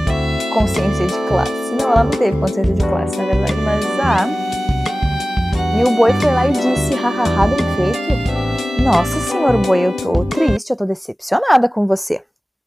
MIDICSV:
0, 0, Header, 1, 6, 480
1, 0, Start_track
1, 0, Key_signature, 1, "minor"
1, 0, Tempo, 681818
1, 51, Time_signature, 4, 2, 24, 8
1, 7439, End_track
2, 0, Start_track
2, 0, Title_t, "Fiddle"
2, 0, Program_c, 0, 110
2, 0, Note_on_c, 0, 74, 84
2, 72, Note_on_c, 0, 76, 88
2, 82, Note_off_c, 0, 74, 0
2, 549, Note_on_c, 0, 74, 74
2, 560, Note_off_c, 0, 76, 0
2, 1500, Note_off_c, 0, 74, 0
2, 2233, Note_on_c, 0, 71, 71
2, 2468, Note_on_c, 0, 74, 83
2, 2478, Note_off_c, 0, 71, 0
2, 2950, Note_on_c, 0, 78, 96
2, 2960, Note_off_c, 0, 74, 0
2, 3433, Note_on_c, 0, 79, 104
2, 3444, Note_off_c, 0, 78, 0
2, 3902, Note_off_c, 0, 79, 0
2, 3913, Note_on_c, 0, 78, 102
2, 4292, Note_on_c, 0, 74, 92
2, 4303, Note_off_c, 0, 78, 0
2, 4573, Note_off_c, 0, 74, 0
2, 4577, Note_on_c, 0, 78, 53
2, 4637, Note_on_c, 0, 76, 82
2, 4647, Note_off_c, 0, 78, 0
2, 4864, Note_off_c, 0, 76, 0
2, 4881, Note_on_c, 0, 74, 83
2, 5593, Note_on_c, 0, 77, 75
2, 5604, Note_off_c, 0, 74, 0
2, 5837, Note_on_c, 0, 76, 85
2, 5848, Note_off_c, 0, 77, 0
2, 6319, Note_on_c, 0, 74, 81
2, 6330, Note_off_c, 0, 76, 0
2, 6558, Note_on_c, 0, 71, 77
2, 6569, Note_off_c, 0, 74, 0
2, 7025, Note_off_c, 0, 71, 0
2, 7279, Note_on_c, 0, 72, 86
2, 7439, Note_off_c, 0, 72, 0
2, 7439, End_track
3, 0, Start_track
3, 0, Title_t, "Tine electric piano"
3, 0, Program_c, 1, 4
3, 0, Control_c, 1, 64, 127
3, 46, Note_on_c, 1, 57, 80
3, 54, Note_on_c, 1, 60, 80
3, 58, Note_on_c, 1, 64, 72
3, 59, Control_c, 1, 64, 0
3, 69, Note_on_c, 1, 66, 88
3, 167, Control_c, 1, 64, 127
3, 330, Note_off_c, 1, 57, 0
3, 335, Note_off_c, 1, 60, 0
3, 336, Note_off_c, 1, 64, 0
3, 342, Note_off_c, 1, 66, 0
3, 426, Note_on_c, 1, 57, 59
3, 430, Note_on_c, 1, 60, 49
3, 438, Note_on_c, 1, 64, 51
3, 443, Note_on_c, 1, 69, 61
3, 699, Note_off_c, 1, 57, 0
3, 701, Note_off_c, 1, 60, 0
3, 705, Note_off_c, 1, 64, 0
3, 707, Note_off_c, 1, 69, 0
3, 778, Note_on_c, 1, 57, 64
3, 785, Note_on_c, 1, 60, 65
3, 791, Note_on_c, 1, 64, 62
3, 797, Note_on_c, 1, 69, 73
3, 1156, Note_off_c, 1, 57, 0
3, 1159, Note_off_c, 1, 60, 0
3, 1163, Note_off_c, 1, 64, 0
3, 1165, Note_off_c, 1, 69, 0
3, 1252, Note_on_c, 1, 57, 73
3, 1258, Note_on_c, 1, 60, 72
3, 1265, Note_on_c, 1, 64, 68
3, 1273, Note_on_c, 1, 67, 63
3, 1312, Note_off_c, 1, 67, 0
3, 1318, Note_on_c, 1, 69, 79
3, 1815, Note_off_c, 1, 57, 0
3, 1818, Note_off_c, 1, 60, 0
3, 1822, Note_off_c, 1, 64, 0
3, 1848, Note_off_c, 1, 69, 0
3, 1972, Note_on_c, 1, 55, 97
3, 1979, Control_c, 1, 64, 0
3, 1979, Note_on_c, 1, 59, 85
3, 1989, Note_on_c, 1, 62, 85
3, 1993, Note_on_c, 1, 66, 102
3, 2123, Control_c, 1, 64, 127
3, 2536, Note_off_c, 1, 55, 0
3, 2539, Note_off_c, 1, 59, 0
3, 2544, Note_off_c, 1, 62, 0
3, 2546, Note_off_c, 1, 66, 0
3, 2694, Note_on_c, 1, 54, 54
3, 2698, Note_on_c, 1, 59, 60
3, 2705, Note_on_c, 1, 62, 60
3, 2713, Note_on_c, 1, 66, 70
3, 2738, Note_on_c, 1, 55, 71
3, 2743, Note_off_c, 1, 54, 0
3, 3439, Note_off_c, 1, 59, 0
3, 3442, Note_off_c, 1, 62, 0
3, 3446, Note_off_c, 1, 66, 0
3, 3459, Note_off_c, 1, 55, 0
3, 3891, Note_on_c, 1, 55, 77
3, 3896, Note_on_c, 1, 59, 71
3, 3904, Note_on_c, 1, 62, 75
3, 3909, Note_on_c, 1, 66, 90
3, 4173, Note_off_c, 1, 55, 0
3, 4176, Note_off_c, 1, 59, 0
3, 4180, Note_off_c, 1, 62, 0
3, 4182, Note_off_c, 1, 66, 0
3, 4268, Note_on_c, 1, 55, 55
3, 4274, Note_on_c, 1, 59, 47
3, 4282, Note_on_c, 1, 62, 52
3, 4289, Note_on_c, 1, 64, 57
3, 4540, Note_off_c, 1, 55, 0
3, 4543, Note_off_c, 1, 59, 0
3, 4547, Note_off_c, 1, 62, 0
3, 4550, Note_off_c, 1, 64, 0
3, 4613, Note_on_c, 1, 55, 72
3, 4621, Note_on_c, 1, 59, 62
3, 4629, Note_on_c, 1, 62, 62
3, 4634, Note_on_c, 1, 65, 63
3, 4673, Note_off_c, 1, 65, 0
3, 4680, Note_on_c, 1, 66, 72
3, 4994, Note_off_c, 1, 55, 0
3, 4998, Note_off_c, 1, 59, 0
3, 5002, Note_off_c, 1, 62, 0
3, 5027, Note_off_c, 1, 66, 0
3, 5094, Note_on_c, 1, 55, 67
3, 5102, Note_on_c, 1, 59, 53
3, 5108, Note_on_c, 1, 62, 58
3, 5114, Note_on_c, 1, 64, 65
3, 5333, Note_off_c, 1, 55, 0
3, 5336, Note_off_c, 1, 59, 0
3, 5338, Control_c, 1, 64, 0
3, 5338, Note_on_c, 1, 56, 69
3, 5340, Note_off_c, 1, 62, 0
3, 5342, Note_off_c, 1, 64, 0
3, 5342, Note_on_c, 1, 60, 65
3, 5353, Note_on_c, 1, 62, 64
3, 5355, Note_on_c, 1, 66, 59
3, 5393, Note_off_c, 1, 66, 0
3, 5400, Note_on_c, 1, 67, 75
3, 5480, Control_c, 1, 64, 127
3, 5728, Note_off_c, 1, 56, 0
3, 5730, Note_off_c, 1, 60, 0
3, 5735, Note_off_c, 1, 62, 0
3, 5759, Note_off_c, 1, 67, 0
3, 5815, Note_on_c, 1, 59, 85
3, 5819, Control_c, 1, 64, 0
3, 5824, Note_on_c, 1, 60, 74
3, 5830, Note_on_c, 1, 62, 74
3, 5836, Note_on_c, 1, 66, 63
3, 5874, Note_off_c, 1, 66, 0
3, 5883, Note_on_c, 1, 67, 92
3, 5961, Control_c, 1, 64, 127
3, 6377, Note_off_c, 1, 59, 0
3, 6382, Note_off_c, 1, 60, 0
3, 6385, Note_off_c, 1, 62, 0
3, 6411, Note_off_c, 1, 67, 0
3, 6540, Note_on_c, 1, 59, 66
3, 6544, Note_on_c, 1, 60, 60
3, 6554, Note_on_c, 1, 62, 62
3, 6559, Note_on_c, 1, 67, 79
3, 7280, Note_off_c, 1, 59, 0
3, 7282, Note_off_c, 1, 60, 0
3, 7287, Note_off_c, 1, 62, 0
3, 7289, Note_off_c, 1, 67, 0
3, 7439, End_track
4, 0, Start_track
4, 0, Title_t, "Fingered electric bass"
4, 0, Program_c, 2, 33
4, 59, Note_on_c, 2, 38, 89
4, 245, Note_off_c, 2, 38, 0
4, 431, Note_on_c, 2, 42, 91
4, 514, Note_off_c, 2, 42, 0
4, 546, Note_on_c, 2, 38, 78
4, 730, Note_off_c, 2, 38, 0
4, 917, Note_on_c, 2, 36, 82
4, 997, Note_off_c, 2, 36, 0
4, 1389, Note_on_c, 2, 38, 77
4, 1472, Note_off_c, 2, 38, 0
4, 1634, Note_on_c, 2, 38, 73
4, 1715, Note_off_c, 2, 38, 0
4, 1868, Note_on_c, 2, 41, 77
4, 1980, Note_off_c, 2, 41, 0
4, 1980, Note_on_c, 2, 40, 83
4, 2166, Note_off_c, 2, 40, 0
4, 2351, Note_on_c, 2, 36, 76
4, 2466, Note_off_c, 2, 36, 0
4, 2466, Note_on_c, 2, 38, 85
4, 2650, Note_off_c, 2, 38, 0
4, 2840, Note_on_c, 2, 40, 79
4, 2919, Note_off_c, 2, 40, 0
4, 3311, Note_on_c, 2, 36, 68
4, 3393, Note_off_c, 2, 36, 0
4, 3545, Note_on_c, 2, 38, 80
4, 3630, Note_off_c, 2, 38, 0
4, 3788, Note_on_c, 2, 41, 72
4, 3871, Note_off_c, 2, 41, 0
4, 3900, Note_on_c, 2, 40, 96
4, 4086, Note_off_c, 2, 40, 0
4, 4281, Note_on_c, 2, 43, 72
4, 4360, Note_off_c, 2, 43, 0
4, 4386, Note_on_c, 2, 40, 77
4, 4570, Note_off_c, 2, 40, 0
4, 4761, Note_on_c, 2, 38, 69
4, 4839, Note_off_c, 2, 38, 0
4, 5109, Note_on_c, 2, 40, 79
4, 5292, Note_off_c, 2, 40, 0
4, 5347, Note_on_c, 2, 40, 88
4, 5445, Note_off_c, 2, 40, 0
4, 5479, Note_on_c, 2, 38, 74
4, 5558, Note_off_c, 2, 38, 0
4, 5709, Note_on_c, 2, 34, 88
4, 5792, Note_off_c, 2, 34, 0
4, 5821, Note_on_c, 2, 33, 90
4, 6007, Note_off_c, 2, 33, 0
4, 6195, Note_on_c, 2, 31, 79
4, 6309, Note_off_c, 2, 31, 0
4, 6309, Note_on_c, 2, 33, 82
4, 6492, Note_off_c, 2, 33, 0
4, 6678, Note_on_c, 2, 35, 78
4, 6758, Note_off_c, 2, 35, 0
4, 7153, Note_on_c, 2, 31, 71
4, 7235, Note_off_c, 2, 31, 0
4, 7389, Note_on_c, 2, 33, 77
4, 7439, Note_off_c, 2, 33, 0
4, 7439, End_track
5, 0, Start_track
5, 0, Title_t, "Muted fingered electric bass strokes"
5, 1261, Note_on_c, 9, 29, 40
5, 1332, Note_off_c, 9, 29, 0
5, 3188, Note_on_c, 9, 29, 40
5, 3258, Note_off_c, 9, 29, 0
5, 7027, Note_on_c, 9, 29, 42
5, 7098, Note_off_c, 9, 29, 0
5, 7272, Note_on_c, 9, 29, 39
5, 7343, Note_off_c, 9, 29, 0
5, 7439, End_track
6, 0, Start_track
6, 0, Title_t, "Drums"
6, 50, Note_on_c, 9, 36, 97
6, 51, Note_on_c, 9, 42, 69
6, 120, Note_off_c, 9, 36, 0
6, 122, Note_off_c, 9, 42, 0
6, 283, Note_on_c, 9, 42, 65
6, 353, Note_off_c, 9, 42, 0
6, 424, Note_on_c, 9, 36, 70
6, 494, Note_off_c, 9, 36, 0
6, 523, Note_on_c, 9, 42, 72
6, 538, Note_on_c, 9, 37, 93
6, 594, Note_off_c, 9, 42, 0
6, 608, Note_off_c, 9, 37, 0
6, 765, Note_on_c, 9, 42, 55
6, 836, Note_off_c, 9, 42, 0
6, 1025, Note_on_c, 9, 42, 65
6, 1095, Note_off_c, 9, 42, 0
6, 1263, Note_on_c, 9, 42, 60
6, 1333, Note_off_c, 9, 42, 0
6, 1380, Note_on_c, 9, 36, 71
6, 1451, Note_off_c, 9, 36, 0
6, 1494, Note_on_c, 9, 42, 73
6, 1499, Note_on_c, 9, 37, 85
6, 1565, Note_off_c, 9, 42, 0
6, 1570, Note_off_c, 9, 37, 0
6, 1741, Note_on_c, 9, 42, 47
6, 1811, Note_off_c, 9, 42, 0
6, 1859, Note_on_c, 9, 36, 71
6, 1930, Note_off_c, 9, 36, 0
6, 1970, Note_on_c, 9, 36, 91
6, 1971, Note_on_c, 9, 42, 66
6, 2040, Note_off_c, 9, 36, 0
6, 2042, Note_off_c, 9, 42, 0
6, 2203, Note_on_c, 9, 42, 59
6, 2273, Note_off_c, 9, 42, 0
6, 2344, Note_on_c, 9, 36, 70
6, 2415, Note_off_c, 9, 36, 0
6, 2444, Note_on_c, 9, 42, 70
6, 2458, Note_on_c, 9, 37, 99
6, 2514, Note_off_c, 9, 42, 0
6, 2529, Note_off_c, 9, 37, 0
6, 2687, Note_on_c, 9, 42, 61
6, 2757, Note_off_c, 9, 42, 0
6, 2945, Note_on_c, 9, 42, 59
6, 3016, Note_off_c, 9, 42, 0
6, 3184, Note_on_c, 9, 42, 59
6, 3254, Note_off_c, 9, 42, 0
6, 3301, Note_on_c, 9, 36, 83
6, 3372, Note_off_c, 9, 36, 0
6, 3418, Note_on_c, 9, 42, 64
6, 3423, Note_on_c, 9, 37, 100
6, 3489, Note_off_c, 9, 42, 0
6, 3494, Note_off_c, 9, 37, 0
6, 3538, Note_on_c, 9, 36, 74
6, 3609, Note_off_c, 9, 36, 0
6, 3662, Note_on_c, 9, 42, 52
6, 3732, Note_off_c, 9, 42, 0
6, 3780, Note_on_c, 9, 36, 65
6, 3851, Note_off_c, 9, 36, 0
6, 3891, Note_on_c, 9, 36, 89
6, 3894, Note_on_c, 9, 42, 66
6, 3961, Note_off_c, 9, 36, 0
6, 3965, Note_off_c, 9, 42, 0
6, 4123, Note_on_c, 9, 42, 65
6, 4193, Note_off_c, 9, 42, 0
6, 4367, Note_on_c, 9, 42, 66
6, 4381, Note_on_c, 9, 37, 89
6, 4437, Note_off_c, 9, 42, 0
6, 4452, Note_off_c, 9, 37, 0
6, 4608, Note_on_c, 9, 42, 64
6, 4678, Note_off_c, 9, 42, 0
6, 4870, Note_on_c, 9, 42, 58
6, 4940, Note_off_c, 9, 42, 0
6, 5107, Note_on_c, 9, 42, 61
6, 5177, Note_off_c, 9, 42, 0
6, 5223, Note_on_c, 9, 36, 71
6, 5293, Note_off_c, 9, 36, 0
6, 5339, Note_on_c, 9, 42, 67
6, 5344, Note_on_c, 9, 37, 97
6, 5409, Note_off_c, 9, 42, 0
6, 5414, Note_off_c, 9, 37, 0
6, 5587, Note_on_c, 9, 42, 55
6, 5658, Note_off_c, 9, 42, 0
6, 5702, Note_on_c, 9, 36, 72
6, 5773, Note_off_c, 9, 36, 0
6, 5813, Note_on_c, 9, 36, 97
6, 5815, Note_on_c, 9, 42, 69
6, 5884, Note_off_c, 9, 36, 0
6, 5885, Note_off_c, 9, 42, 0
6, 6044, Note_on_c, 9, 42, 63
6, 6114, Note_off_c, 9, 42, 0
6, 6187, Note_on_c, 9, 36, 73
6, 6258, Note_off_c, 9, 36, 0
6, 6284, Note_on_c, 9, 42, 69
6, 6299, Note_on_c, 9, 37, 94
6, 6355, Note_off_c, 9, 42, 0
6, 6369, Note_off_c, 9, 37, 0
6, 6526, Note_on_c, 9, 42, 55
6, 6596, Note_off_c, 9, 42, 0
6, 6786, Note_on_c, 9, 42, 63
6, 6857, Note_off_c, 9, 42, 0
6, 7028, Note_on_c, 9, 42, 60
6, 7098, Note_off_c, 9, 42, 0
6, 7144, Note_on_c, 9, 36, 80
6, 7215, Note_off_c, 9, 36, 0
6, 7259, Note_on_c, 9, 42, 73
6, 7264, Note_on_c, 9, 37, 99
6, 7329, Note_off_c, 9, 42, 0
6, 7334, Note_off_c, 9, 37, 0
6, 7381, Note_on_c, 9, 36, 81
6, 7439, Note_off_c, 9, 36, 0
6, 7439, End_track
0, 0, End_of_file